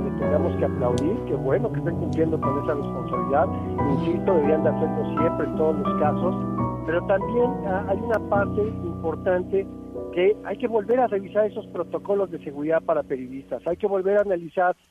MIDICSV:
0, 0, Header, 1, 2, 480
1, 0, Start_track
1, 0, Key_signature, 2, "minor"
1, 0, Tempo, 681818
1, 649, Tempo, 758534
1, 650, Time_signature, 2, 2, 24, 8
1, 1609, Tempo, 699301
1, 2089, Tempo, 657174
1, 3049, Tempo, 706714
1, 4489, Tempo, 832178
1, 4969, Tempo, 928793
1, 5449, Tempo, 792602
1, 6889, Tempo, 773196
1, 9304, End_track
2, 0, Start_track
2, 0, Title_t, "Grand piano"
2, 0, Program_c, 0, 0
2, 0, Control_c, 0, 64, 127
2, 0, Note_on_c, 0, 38, 50
2, 0, Note_on_c, 0, 54, 42
2, 0, Note_on_c, 0, 66, 45
2, 0, Note_on_c, 0, 74, 69
2, 61, Note_on_c, 0, 52, 38
2, 114, Note_off_c, 0, 54, 0
2, 143, Note_off_c, 0, 38, 0
2, 149, Note_off_c, 0, 74, 0
2, 154, Note_on_c, 0, 73, 70
2, 166, Note_off_c, 0, 52, 0
2, 166, Note_on_c, 0, 42, 58
2, 170, Control_c, 0, 64, 0
2, 171, Note_off_c, 0, 66, 0
2, 273, Note_on_c, 0, 67, 41
2, 288, Control_c, 0, 64, 127
2, 395, Note_on_c, 0, 52, 35
2, 467, Note_off_c, 0, 67, 0
2, 525, Note_on_c, 0, 50, 32
2, 597, Note_off_c, 0, 52, 0
2, 640, Note_off_c, 0, 42, 0
2, 648, Note_off_c, 0, 73, 0
2, 648, Note_on_c, 0, 71, 48
2, 653, Note_off_c, 0, 50, 0
2, 655, Note_on_c, 0, 35, 42
2, 663, Control_c, 0, 64, 0
2, 776, Note_on_c, 0, 66, 32
2, 779, Control_c, 0, 64, 127
2, 901, Note_on_c, 0, 50, 33
2, 967, Note_off_c, 0, 66, 0
2, 1018, Note_on_c, 0, 49, 29
2, 1089, Note_off_c, 0, 50, 0
2, 1132, Note_on_c, 0, 50, 33
2, 1135, Note_off_c, 0, 49, 0
2, 1250, Note_on_c, 0, 42, 30
2, 1324, Note_off_c, 0, 50, 0
2, 1365, Note_on_c, 0, 59, 30
2, 1372, Note_off_c, 0, 71, 0
2, 1445, Note_off_c, 0, 42, 0
2, 1489, Note_on_c, 0, 66, 34
2, 1560, Note_off_c, 0, 59, 0
2, 1587, Note_off_c, 0, 35, 0
2, 1600, Note_on_c, 0, 86, 57
2, 1608, Note_off_c, 0, 66, 0
2, 1608, Note_on_c, 0, 74, 45
2, 1609, Note_on_c, 0, 35, 41
2, 1609, Note_on_c, 0, 83, 46
2, 1624, Control_c, 0, 64, 0
2, 1739, Note_on_c, 0, 66, 34
2, 1743, Control_c, 0, 64, 127
2, 1851, Note_on_c, 0, 54, 34
2, 1929, Note_off_c, 0, 66, 0
2, 1979, Note_on_c, 0, 52, 30
2, 2042, Note_off_c, 0, 54, 0
2, 2061, Note_off_c, 0, 74, 0
2, 2062, Note_off_c, 0, 83, 0
2, 2084, Note_off_c, 0, 86, 0
2, 2084, Note_on_c, 0, 85, 61
2, 2091, Note_on_c, 0, 73, 47
2, 2092, Note_off_c, 0, 52, 0
2, 2095, Note_on_c, 0, 54, 35
2, 2222, Note_on_c, 0, 42, 33
2, 2287, Note_off_c, 0, 54, 0
2, 2334, Note_on_c, 0, 59, 33
2, 2409, Note_off_c, 0, 42, 0
2, 2458, Note_on_c, 0, 66, 37
2, 2524, Note_off_c, 0, 59, 0
2, 2541, Note_off_c, 0, 35, 0
2, 2542, Note_off_c, 0, 73, 0
2, 2560, Note_on_c, 0, 83, 58
2, 2564, Note_on_c, 0, 71, 45
2, 2565, Note_on_c, 0, 79, 43
2, 2568, Note_off_c, 0, 85, 0
2, 2571, Note_on_c, 0, 35, 44
2, 2574, Note_off_c, 0, 66, 0
2, 2585, Control_c, 0, 64, 0
2, 2692, Control_c, 0, 64, 127
2, 2697, Note_on_c, 0, 64, 36
2, 2805, Note_on_c, 0, 55, 34
2, 2884, Note_off_c, 0, 64, 0
2, 2900, Note_off_c, 0, 71, 0
2, 2900, Note_off_c, 0, 79, 0
2, 2921, Note_on_c, 0, 81, 58
2, 2923, Note_off_c, 0, 83, 0
2, 2923, Note_on_c, 0, 54, 31
2, 2934, Note_on_c, 0, 69, 44
2, 3000, Note_off_c, 0, 55, 0
2, 3038, Note_on_c, 0, 79, 60
2, 3044, Note_off_c, 0, 69, 0
2, 3047, Note_off_c, 0, 54, 0
2, 3047, Note_off_c, 0, 81, 0
2, 3048, Note_on_c, 0, 67, 49
2, 3051, Note_on_c, 0, 55, 41
2, 3053, Note_on_c, 0, 76, 47
2, 3167, Note_on_c, 0, 47, 36
2, 3242, Note_off_c, 0, 55, 0
2, 3297, Note_on_c, 0, 59, 36
2, 3368, Note_off_c, 0, 47, 0
2, 3427, Note_on_c, 0, 64, 42
2, 3494, Note_off_c, 0, 59, 0
2, 3512, Note_off_c, 0, 67, 0
2, 3513, Note_off_c, 0, 35, 0
2, 3514, Note_off_c, 0, 76, 0
2, 3535, Note_off_c, 0, 79, 0
2, 3536, Note_on_c, 0, 88, 62
2, 3545, Note_off_c, 0, 64, 0
2, 3547, Note_on_c, 0, 83, 51
2, 3548, Note_on_c, 0, 76, 52
2, 3550, Note_on_c, 0, 35, 45
2, 3554, Control_c, 0, 64, 0
2, 3674, Note_on_c, 0, 64, 39
2, 3692, Control_c, 0, 64, 127
2, 3783, Note_on_c, 0, 55, 38
2, 3847, Note_off_c, 0, 64, 0
2, 3900, Note_on_c, 0, 54, 34
2, 3958, Note_off_c, 0, 55, 0
2, 3974, Note_off_c, 0, 83, 0
2, 3975, Note_off_c, 0, 76, 0
2, 3996, Note_off_c, 0, 88, 0
2, 3998, Note_on_c, 0, 86, 63
2, 4006, Note_off_c, 0, 54, 0
2, 4010, Note_on_c, 0, 74, 51
2, 4012, Note_on_c, 0, 55, 39
2, 4123, Note_on_c, 0, 47, 32
2, 4193, Note_off_c, 0, 55, 0
2, 4244, Note_on_c, 0, 59, 34
2, 4313, Note_off_c, 0, 47, 0
2, 4371, Note_on_c, 0, 64, 35
2, 4442, Note_off_c, 0, 59, 0
2, 4468, Note_off_c, 0, 35, 0
2, 4469, Note_off_c, 0, 74, 0
2, 4490, Note_off_c, 0, 86, 0
2, 4492, Note_on_c, 0, 85, 53
2, 4495, Note_off_c, 0, 64, 0
2, 4500, Note_on_c, 0, 35, 38
2, 4500, Note_on_c, 0, 82, 40
2, 4502, Note_on_c, 0, 73, 38
2, 4503, Control_c, 0, 64, 0
2, 4617, Note_on_c, 0, 64, 31
2, 4633, Control_c, 0, 64, 127
2, 4735, Note_on_c, 0, 54, 29
2, 4801, Note_off_c, 0, 64, 0
2, 4826, Note_off_c, 0, 82, 0
2, 4827, Note_off_c, 0, 73, 0
2, 4845, Note_off_c, 0, 85, 0
2, 4855, Note_on_c, 0, 83, 47
2, 4858, Note_on_c, 0, 52, 27
2, 4863, Note_on_c, 0, 71, 36
2, 4925, Note_off_c, 0, 54, 0
2, 4965, Note_on_c, 0, 82, 44
2, 4971, Note_off_c, 0, 71, 0
2, 4973, Note_on_c, 0, 70, 33
2, 4975, Note_off_c, 0, 83, 0
2, 4975, Note_on_c, 0, 78, 34
2, 4976, Note_off_c, 0, 52, 0
2, 4976, Note_on_c, 0, 54, 30
2, 5095, Note_on_c, 0, 42, 25
2, 5167, Note_off_c, 0, 54, 0
2, 5220, Note_on_c, 0, 58, 24
2, 5296, Note_off_c, 0, 42, 0
2, 5342, Note_on_c, 0, 64, 23
2, 5409, Note_off_c, 0, 58, 0
2, 5431, Note_off_c, 0, 70, 0
2, 5432, Note_off_c, 0, 78, 0
2, 5434, Note_off_c, 0, 35, 0
2, 5447, Note_off_c, 0, 82, 0
2, 5449, Note_on_c, 0, 86, 31
2, 5451, Note_off_c, 0, 64, 0
2, 5456, Note_on_c, 0, 35, 27
2, 5458, Note_on_c, 0, 42, 27
2, 5464, Control_c, 0, 64, 0
2, 5613, Control_c, 0, 64, 127
2, 6420, Note_on_c, 0, 66, 23
2, 6427, Note_on_c, 0, 71, 24
2, 6441, Note_on_c, 0, 74, 24
2, 7330, Note_off_c, 0, 86, 0
2, 7338, Note_off_c, 0, 35, 0
2, 7339, Note_off_c, 0, 42, 0
2, 8281, Note_off_c, 0, 66, 0
2, 8285, Note_off_c, 0, 71, 0
2, 8292, Note_off_c, 0, 74, 0
2, 8733, Control_c, 0, 64, 0
2, 9304, End_track
0, 0, End_of_file